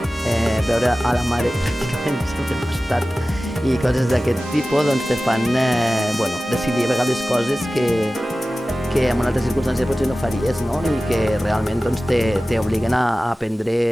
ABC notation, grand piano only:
X:1
M:4/4
L:1/8
Q:"Swing 16ths" 1/4=111
K:Ab
V:1 name="Grand piano"
[G,B,DEB]2 z3 [G,B,DEB]2 [G,B,DEG] | [G,B,DEB]3 z2 [G,B,DEB]2 [G,B,DEG] | [A,CEGc]8 | [A,CEcg]6 [B,D=EG_c=c]2 |
[A,EFGc]8 | [A,EFGe]8 |]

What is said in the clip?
eh, veure a la mare pràcticament sempre hem estat i coses d'aquest tipus doncs te fan eh, bueno, decidir a vegades coses que, que en una altra circumstància potser no faries no? i que realment doncs, te, te obliguen a, a prendre